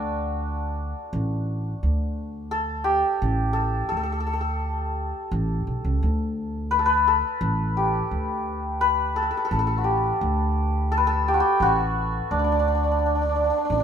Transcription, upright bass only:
Already playing: D2
1.13 A1
1.83 D2
3.22 A1
3.92 D2
5.32 A1
5.67 B1
5.85 C#2
6.03 D2
7.41 A1
8.11 D2
9.51 A1
10.21 D2
11.60 A1
12.31 D2
13.70 A1

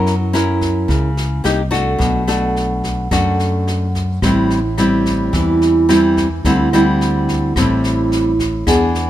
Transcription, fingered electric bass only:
Already playing: F#2
0.89 C#2
1.45 C2
2.00 B1
3.11 F#2
4.22 A1
5.33 E2
6.44 D2
7.55 A1
8.67 E2

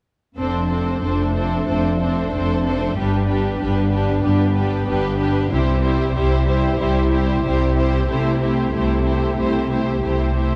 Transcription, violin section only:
0.39 A4 C5
0.69 A4 C5
1.01 A4 C5
1.34 A4 C5
1.66 A4 C5
2.00 A4 C5
2.33 A4 C5
2.65 A4 C5
2.96 G4 B4
3.28 G4 B4
3.60 G4 B4
3.91 G4 B4
4.23 G4 B4
4.55 G4 B4
4.87 G4 B4
5.19 G4 B4
5.51 G4 C5
5.83 G4 C5
6.15 G4 C5
6.47 G4 C5
6.79 G4 C5
7.12 G4 C5
7.45 G4 C5
7.77 G4 C5
8.09 G4 C5
8.42 G4 C5
8.74 G4 C5
9.07 G4 C5
9.39 G4 C5
9.71 G4 C5
10.02 G4 C5
10.36 G4 C5

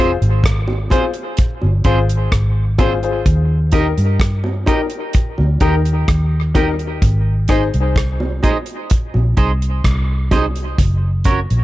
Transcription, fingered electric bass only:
Already playing: F1
0.22 G#1
1.63 G1
1.85 G#1
2.33 G#1
3.27 D#2
3.98 G2
5.39 D2
5.61 D#2
6.09 D#2
7.02 G#1
7.74 C2
9.15 A#1
9.38 C2
9.85 C2
10.79 F#1
11.51 A#1

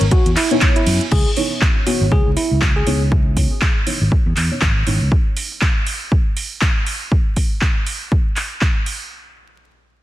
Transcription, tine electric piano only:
0.11 F#4
0.37 E4
0.76 E4
1.12 G#4
1.87 F#4
2.12 G#4
2.37 E4
2.76 G#4

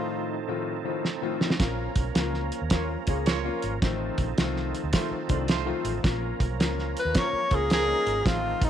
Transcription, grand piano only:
Already playing: A2 D#3 F3 A3 C4 D#4
0.48 A2 D#3 F3 A3 C4 F4
0.84 A2 D#3 F3 A3 C4 F4
1.22 A2 D#3 F3 A3 C4 F4
1.59 A#3 C#4 F4
2.14 A#3 C#4 F4
2.71 A#3 C#4 F4
3.07 A#3 C#4 G#4
3.44 A#3 C#4 F4
3.82 D#3 F3 A3 C4 F4
4.37 D#3 F3 A3 C4 F4
4.92 D#3 F3 A3 C4 F4
5.28 D#3 F3 A3 C4 D4
5.65 D#3 F3 A3 C4 F4
6.03 A#3 C#4 F4
6.59 A#3 C#4 F4
7.14 A#3 C#4 F4
7.50 A#3 C#4 F4
7.87 A#3 C#4 D#4
8.25 D#3 F3 A3 C4 F4

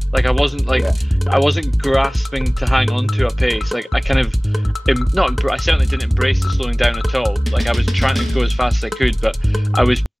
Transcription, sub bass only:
Already playing: F#1
0.27 F#1
0.69 C#2
1.00 C#2
1.11 F#2
1.63 G#1
1.94 G#1
2.36 D#1
2.67 D#1
2.78 G#2
3.30 G#1
3.61 G#1
4.03 D#1
4.34 D#1
4.44 G#2
4.96 F#1
5.27 F#1
5.69 C#2
6.00 C#2
6.11 F#2
6.63 F#1
6.94 F#1
7.36 C#2
7.67 C#2
7.77 F#2
8.19 C#2
8.29 G#1
8.61 G#1
9.02 D#1
9.34 D#1
9.44 G#2
9.96 G#1

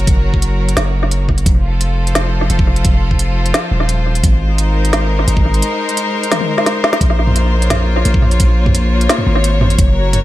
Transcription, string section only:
Already playing: F#3 F#4 A#4 C#5
1.46 F3
1.58 F4
1.65 A4
2.06 C5
4.23 G#3
4.47 D#4
4.70 A#4
7.01 A#3
7.23 F4
7.62 C#5
9.78 F#3
9.90 F#4 A#4

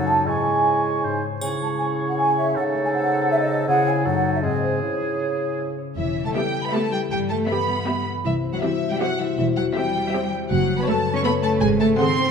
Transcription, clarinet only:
Already playing: D#4
0.27 E4
1.04 D#4
1.42 E4
2.56 D#4
3.69 E4
4.07 D#4
4.44 C4
4.83 E4

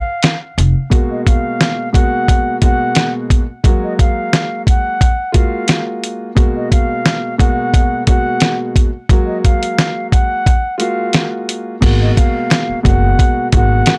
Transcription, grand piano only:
0.90 B2 G#3 A#3 F#4
1.93 B2 G#3 A#3 F#4
2.61 B2 G#3 A#3 F#4
3.64 F#3 G#3 A#3 F#4
5.32 G#3 A#3 F4 F#4
6.35 B2 G#3 A#3 F#4
7.38 B2 G#3 A#3 F#4
8.07 B2 G#3 A#3 F#4
9.09 F#3 G#3 A#3 F#4
10.78 G#3 A#3 F4 F#4
11.81 B2 G#3 A#3 F#4
12.83 B2 G#3 A#3 F#4
13.52 B2 G#3 A#3 F#4

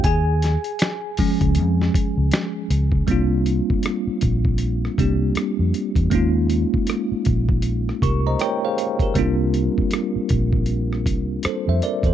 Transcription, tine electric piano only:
0.04 G#4 G#5
1.19 F3 G#3 C#4
3.07 G3 A#3 C4 D4
3.11 F4
4.98 G3 A#3 C4 D4 G4
6.10 G#3 A#3 C#4 D#4
6.15 F4
8.03 G4 A#4 C#6
8.27 C5 D#5 A#5
8.41 A#4 C#5 G5
8.65 G#4 C5 F5
9.02 G4 A#4
9.14 G3 A#3 C4 D4
9.19 F4
11.45 A4 C5
11.69 C5 E5
11.83 A#4 D5
12.06 A4 C5

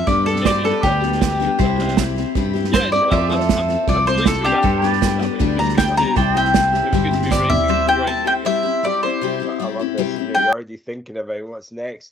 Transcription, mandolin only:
0.07 D5
0.26 A4
0.46 D5
0.65 A4
0.83 G4
2.74 C5
2.92 D5
3.12 E5
3.89 D5
4.07 C5
4.27 A4
4.44 D4 G4
5.59 A#5
5.78 G5
5.97 A#5
6.17 G5
6.37 G5
7.31 D5
7.50 E5
7.89 G5
8.07 A5
8.27 G5
8.46 E5
8.85 D5
9.03 C5
10.35 G5

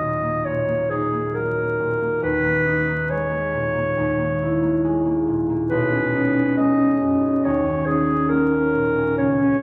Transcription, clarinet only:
Already playing: D#5
0.45 C#5
0.90 G#4
1.34 A#4
2.23 B4
3.10 C#5
5.69 B4
6.57 D#5
7.44 C#5
7.86 G#4
8.29 A#4
9.18 C#5

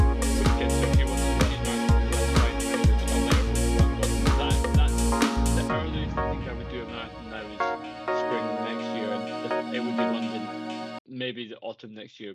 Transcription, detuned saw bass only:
0.00 A#1
0.36 G#1
0.60 C#2
0.94 A#1
1.31 A#1
1.89 A#1
2.13 C#2
2.36 G#1
2.84 A#1
3.45 A#1
3.79 A#1
4.17 G#1
4.41 C#2
4.74 A#1
5.36 A#1

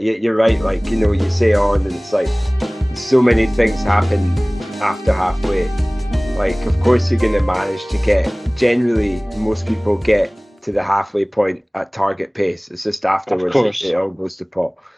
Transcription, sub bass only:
0.49 F1
0.84 D#1
1.05 F2
1.55 F1
2.25 A#1
2.46 C2
3.31 F1
3.66 D#1
3.88 F2
4.37 F1
5.28 F1
6.14 F1
6.49 D#1
6.70 F2
7.20 F1
7.91 A#1
8.12 C2
8.96 F1
9.32 D#1
9.52 F2
10.02 F1
11.42 D#1

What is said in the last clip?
You- You're right. Like, you know, you say on, and it's like there's so many things happen after halfway. Like, of course, you're going to manage to get, generally, most people get to the halfway point at target pace. It's just afterwards it, it all goes to pot.